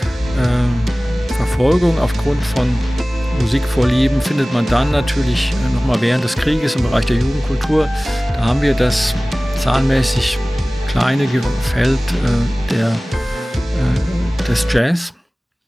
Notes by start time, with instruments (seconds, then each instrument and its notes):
Already playing: electric slide guitar C5
0.01 sub bass A1, upright piano A3 C4, nylon-string guitar A3, violin section A3 C4 E4 A4, kick, ride, impact
0.05 upright piano E4
0.44 kick, ride
0.87 nylon-string guitar G3, electric slide guitar B4, snare, ride
1.29 sub bass A1, upright piano A3 C4 A4, nylon-string guitar D4, electric slide guitar A4, ride
1.53 kick
1.71 kick, ride
2.14 nylon-string guitar A2, ride
2.39 snare
2.55 sub bass A1, nylon-string guitar C4, electric slide guitar B4, snare, ride
2.81 snare
2.98 upright piano A3 C4 E4, electric slide guitar C5, ride
3.39 upright piano A3 C4 E4, nylon-string guitar A4, kick, ride
3.82 electric slide guitar D5, kick, ride
4.24 nylon-string guitar G3, electric slide guitar C5, snare, ride
4.49 snare
4.67 sub bass A1, nylon-string guitar E3, upright piano A3 C4 A4, ride
4.91 kick
5.09 ride
5.34 snare
5.52 nylon-string guitar G3, ride
5.94 nylon-string guitar C4, electric slide guitar C5, snare, open hi-hat
6.19 snare
6.36 sub bass E1, upright piano A3 C4 E4, electric slide guitar B4, kick, ride
6.78 sub bass G1, upright piano A3 B3, nylon-string guitar A3, violin section D4 G4 A4, kick, ride
6.82 upright piano G4
7.21 kick, ride
7.63 nylon-string guitar G3, electric slide guitar G5, snare, ride
8.05 sub bass G1, upright piano A3 B3 B4, nylon-string guitar D4, electric slide guitar F5, ride
8.29 kick
8.47 electric slide guitar E5, kick, ride
8.89 nylon-string guitar A2, ride
9.15 snare
9.32 sub bass G1, nylon-string guitar B3, electric slide guitar D5, snare, ride
9.57 snare
9.74 upright piano A3 B3 G4, electric slide guitar B4, ride
10.16 upright piano A3 B3 G4, nylon-string guitar A4, kick, ride
10.58 kick, ride
11.00 nylon-string guitar G3, snare, ride
11.26 snare
11.43 sub bass G1, nylon-string guitar E3, upright piano A3 B3 B4, ride
11.67 kick
11.85 ride
12.10 snare
12.27 nylon-string guitar G3, ride
12.70 nylon-string guitar B3, electric slide guitar A4, snare, open hi-hat
12.95 snare
13.12 sub bass D1, upright piano B2 A3 A4, electric slide guitar C5, kick, ride
13.53 sub bass A1, upright piano A3 C4 E4, nylon-string guitar A3, violin section C4 E4 A4, kick, ride
13.96 kick, ride
14.21 tabla ge
14.39 nylon-string guitar G3, electric slide guitar B4, snare, ride, tabla na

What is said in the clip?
äh, Verfolgung aufgrund von Musikvorlieben findet man dann natürlich äh, nochmal während des Krieges im Bereich der Jugendkultur. Da haben wir das zahlenmäßig kleine Feld äh, der, äh, des Jazz.